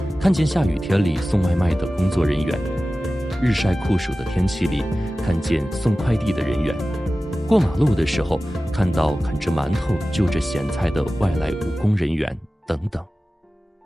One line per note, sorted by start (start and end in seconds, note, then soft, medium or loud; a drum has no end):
0.00 0.34 D2 loud
0.00 1.66 C3 medium
0.00 0.51 D3 medium
0.00 1.66 F3 medium
0.00 0.51 D4 medium
0.00 1.66 D4 medium
0.00 0.51 F4 medium
0.00 0.52 C5 medium
0.00 0.40 E5 medium
0.00 0.91 F5 medium
0.10 kick medium
0.10 shaker medium
0.24 cross-stick medium
0.24 high conga medium
0.24 shaker medium
0.36 0.87 C2 medium
0.36 0.50 E4 medium
0.36 0.50 F4 medium
0.36 0.50 C5 medium
0.36 open hi-hat medium
0.36 high conga medium
0.36 low conga medium
0.36 shaker loud
0.51 0.83 D3 loud
0.51 0.83 D4 medium
0.51 0.83 F4 medium
0.51 0.83 C5 medium
0.51 0.83 D5 loud
0.51 cross-stick medium
0.51 shaker medium
0.63 kick loud
0.63 low conga medium
0.63 shaker medium
0.78 shaker medium
0.90 1.55 D3 medium
0.90 1.55 D4 medium
0.90 1.56 F4 medium
0.90 1.56 C5 medium
0.90 1.56 F5 loud
0.90 cross-stick loud
0.90 open hi-hat medium
0.90 high conga medium
0.90 shaker loud
1.05 shaker medium
1.17 1.42 C2 loud
1.17 1.73 C5 medium
1.17 kick loud
1.17 clap medium
1.17 shaker medium
1.31 shaker medium
1.43 1.58 D2 loud
1.43 1.69 E4 medium
1.43 1.69 F4 medium
1.43 1.69 C5 medium
1.43 open hi-hat medium
1.43 low conga medium
1.43 shaker loud
1.59 1.70 D2 medium
1.59 high conga medium
1.59 shaker medium
1.70 2.10 C2 loud
1.70 2.03 C3 loud
1.70 3.83 D3 medium
1.70 3.83 A#3 medium
1.70 2.03 C4 medium
1.70 2.08 F4 medium
1.70 3.83 F4 medium
1.70 2.03 F4 medium
1.70 2.09 A#4 medium
1.70 2.03 A#4 medium
1.70 2.09 D5 loud
1.70 2.04 D5 loud
1.70 2.54 D5 loud
1.70 kick loud
1.70 low conga medium
1.70 shaker medium
1.85 shaker medium
1.98 open hi-hat medium
1.98 high conga medium
1.98 shaker loud
2.12 2.49 C2 loud
2.12 2.54 C3 medium
2.12 2.54 C4 medium
2.12 2.23 F4 medium
2.12 2.54 F4 medium
2.12 2.23 A#4 medium
2.12 2.54 A#4 medium
2.12 2.23 D5 medium
2.12 2.54 F5 medium
2.12 cross-stick medium
2.12 shaker medium
2.24 kick medium
2.24 shaker medium
2.39 high conga medium
2.39 shaker medium
2.51 3.01 A#1 loud
2.51 2.64 F4 medium
2.51 2.65 A#4 medium
2.51 3.34 C5 loud
2.51 2.65 D5 medium
2.51 open hi-hat medium
2.51 high conga medium
2.51 low conga medium
2.51 shaker loud
2.65 3.51 C3 medium
2.65 3.51 C4 medium
2.65 3.51 F4 medium
2.65 3.51 A#4 medium
2.65 2.72 C5 medium
2.65 cross-stick medium
2.65 shaker medium
2.73 3.54 D5 medium
2.78 kick loud
2.78 low conga medium
2.78 shaker medium
2.93 shaker medium
3.04 3.30 C2 loud
3.04 cross-stick loud
3.04 open hi-hat medium
3.04 high conga medium
3.04 shaker loud
3.20 shaker medium
3.31 3.61 F5 loud
3.31 kick loud
3.31 clap loud
3.31 shaker medium
3.46 3.57 A#1 medium
3.46 shaker medium
3.58 3.83 A#1 loud
3.58 3.83 F4 medium
3.58 3.83 A#4 medium
3.58 3.83 D5 medium
3.58 4.66 G5 loud
3.58 cross-stick loud
3.58 open hi-hat medium
3.58 low conga medium
3.58 shaker loud
3.73 high conga medium
3.73 shaker medium
3.85 4.24 A1 loud
3.85 5.97 C3 medium
3.85 5.97 A3 medium
3.85 5.97 G4 medium
3.85 4.23 G4 medium
3.85 4.23 A4 medium
3.85 4.23 C5 loud
3.85 kick loud
3.85 low conga medium
3.85 shaker medium
4.00 shaker medium
4.12 open hi-hat medium
4.12 high conga medium
4.12 shaker loud
4.26 4.63 A1 loud
4.26 4.68 A3 medium
4.26 4.68 E4 medium
4.26 4.37 G4 medium
4.26 4.68 G4 medium
4.26 4.37 A4 medium
4.26 4.38 C5 medium
4.26 4.68 C5 medium
4.26 4.69 A5 loud
4.26 cross-stick medium
4.26 shaker medium
4.38 kick medium
4.38 shaker medium
4.53 high conga medium
4.53 shaker medium
4.65 4.90 A1 medium
4.65 4.79 G4 medium
4.65 4.79 A4 medium
4.65 4.79 C5 medium
4.65 open hi-hat medium
4.65 high conga medium
4.65 low conga medium
4.65 shaker loud
4.79 5.11 A3 medium
4.79 5.11 E4 medium
4.79 5.12 G4 medium
4.79 5.12 C5 medium
4.79 5.12 A5 loud
4.79 cross-stick loud
4.79 shaker medium
4.92 5.06 A2 loud
4.92 kick loud
4.92 low conga medium
4.92 shaker medium
5.07 shaker medium
5.18 5.33 A1 medium
5.18 5.84 A3 medium
5.18 5.84 E4 medium
5.18 5.84 G4 medium
5.18 5.84 C5 medium
5.18 5.85 C6 loud
5.18 cross-stick loud
5.18 open hi-hat medium
5.18 high conga medium
5.18 shaker loud
5.33 shaker medium
5.45 5.59 A1 loud
5.45 6.02 C5 loud
5.45 kick loud
5.45 clap loud
5.45 shaker medium
5.60 shaker medium
5.72 5.86 A1 medium
5.72 5.97 G4 medium
5.72 5.97 A4 medium
5.72 5.97 C5 medium
5.72 open hi-hat medium
5.72 low conga medium
5.72 shaker loud
5.87 cross-stick loud
5.87 high conga medium
5.87 shaker medium
5.98 6.38 D2 loud
5.98 6.31 D3 loud
5.98 10.24 F3 medium
5.98 10.24 C4 medium
5.98 6.32 D4 medium
5.98 6.37 F4 medium
5.98 6.32 F4 medium
5.98 11.85 F4 medium
5.98 6.37 C5 medium
5.98 6.32 C5 medium
5.98 6.82 D5 loud
5.98 6.37 E5 loud
5.98 6.32 E5 loud
5.98 kick loud
5.98 low conga medium
5.98 shaker medium
6.14 shaker medium
6.27 open hi-hat medium
6.27 high conga medium
6.27 shaker loud
6.40 6.77 D2 loud
6.40 6.82 D3 medium
6.40 6.82 D4 medium
6.40 6.52 F4 medium
6.40 6.83 F4 medium
6.40 6.52 C5 medium
6.40 6.83 C5 medium
6.40 6.52 E5 medium
6.40 6.83 F5 medium
6.40 cross-stick medium
6.40 shaker medium
6.53 kick medium
6.53 shaker medium
6.67 high conga medium
6.67 shaker medium
6.79 7.30 C2 medium
6.79 6.93 F4 medium
6.79 6.93 C5 medium
6.79 7.09 C5 loud
6.79 6.93 E5 medium
6.79 open hi-hat medium
6.79 high conga medium
6.79 low conga medium
6.79 shaker loud
6.94 7.79 D3 medium
6.94 7.79 D4 medium
6.94 7.79 F4 medium
6.94 7.80 C5 medium
6.94 7.80 E5 medium
6.94 cross-stick medium
6.94 shaker medium
7.06 7.61 A4 loud
7.06 kick loud
7.06 low conga medium
7.06 shaker medium
7.21 shaker medium
7.33 7.58 D2 loud
7.33 cross-stick loud
7.33 open hi-hat medium
7.33 high conga medium
7.33 shaker loud
7.48 shaker medium
7.60 7.99 A4 medium
7.60 kick medium
7.60 clap medium
7.60 shaker medium
7.74 7.86 C2 medium
7.74 shaker medium
7.86 8.12 C2 loud
7.86 8.11 F4 medium
7.86 8.12 C5 medium
7.86 8.12 E5 medium
7.86 cross-stick loud
7.86 open hi-hat medium
7.86 low conga medium
7.86 shaker loud
8.02 8.52 A4 medium
8.02 high conga medium
8.02 shaker medium
8.13 8.52 D2 loud
8.13 8.51 F4 medium
8.13 8.51 C5 medium
8.13 8.52 E5 loud
8.13 kick loud
8.13 low conga medium
8.13 shaker medium
8.29 shaker medium
8.41 open hi-hat medium
8.41 high conga medium
8.41 shaker loud
8.54 8.91 D2 medium
8.54 8.96 D3 medium
8.54 8.97 D4 medium
8.54 8.66 F4 medium
8.54 8.97 F4 medium
8.54 8.66 C5 medium
8.54 8.97 C5 medium
8.54 8.66 E5 medium
8.54 8.97 E5 medium
8.54 cross-stick medium
8.54 shaker medium
8.67 kick medium
8.67 shaker medium
8.82 cross-stick medium
8.82 high conga medium
8.82 shaker medium
8.94 9.44 C2 medium
8.94 9.07 F4 medium
8.94 9.07 C5 medium
8.94 9.07 E5 medium
8.94 open hi-hat medium
8.94 high conga medium
8.94 low conga medium
8.94 shaker loud
9.08 9.40 D3 medium
9.08 9.40 D4 medium
9.08 9.40 F4 medium
9.08 9.40 C5 medium
9.08 9.41 G5 loud
9.08 cross-stick medium
9.08 shaker medium
9.20 kick loud
9.20 low conga medium
9.20 shaker medium
9.35 shaker medium
9.47 10.12 D3 medium
9.47 10.12 D4 medium
9.47 10.13 F4 medium
9.47 10.13 C5 medium
9.47 10.13 G5 loud
9.47 cross-stick loud
9.47 open hi-hat medium
9.47 high conga medium
9.47 shaker loud
9.62 shaker medium
9.74 9.99 C2 loud
9.74 10.25 C5 loud
9.74 kick loud
9.74 clap medium
9.74 shaker medium
9.89 shaker medium
10.01 10.15 D2 loud
10.01 10.26 F4 medium
10.01 10.26 C5 medium
10.01 10.26 E5 medium
10.01 open hi-hat medium
10.01 low conga medium
10.01 shaker loud
10.16 10.27 D2 medium
10.16 high conga medium
10.16 shaker medium
10.27 10.67 C2 loud
10.27 10.60 C3 medium
10.27 11.85 D3 medium
10.27 11.85 A#3 medium
10.27 10.60 C4 medium
10.27 10.65 F4 medium
10.27 10.60 F4 medium
10.27 10.66 A#4 medium
10.27 10.60 A#4 medium
10.27 10.66 D5 loud
10.27 10.61 D5 loud
10.27 11.04 D5 loud
10.27 kick loud
10.27 low conga medium
10.27 shaker medium
10.43 shaker medium
10.55 open hi-hat medium
10.55 high conga medium
10.55 shaker loud
10.68 11.06 C2 medium
10.68 11.11 C3 medium
10.68 11.11 C4 medium
10.68 10.80 F4 medium
10.68 11.11 F4 medium
10.68 10.80 A#4 medium
10.68 11.11 A#4 medium
10.68 10.80 D5 medium
10.68 11.11 F5 medium
10.68 cross-stick medium
10.68 shaker medium
10.81 kick medium
10.81 shaker medium
10.96 high conga medium
10.96 shaker medium
11.07 11.58 A#1 medium
11.07 11.21 F4 medium
11.07 11.21 A#4 medium
11.07 11.22 D5 medium
11.07 open hi-hat medium
11.07 high conga medium
11.07 low conga medium
11.07 shaker loud
11.22 11.85 C3 medium
11.22 11.85 C4 medium
11.22 11.85 F4 medium
11.22 11.85 A#4 medium
11.22 11.85 F5 medium
11.22 cross-stick medium
11.22 shaker medium
11.35 11.79 A#4 loud
11.35 kick loud
11.35 low conga medium
11.35 shaker medium
11.50 shaker medium
11.61 11.85 C2 loud
11.61 cross-stick loud
11.61 open hi-hat medium
11.61 high conga medium
11.61 shaker loud
11.76 11.85 C5 loud
11.76 shaker medium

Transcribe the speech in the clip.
看见下雨天里送外卖的工作人员，日晒酷暑的天气里看见送快递的人员，过马路的时候看到啃着馒头就着咸菜的外来务工人员等等。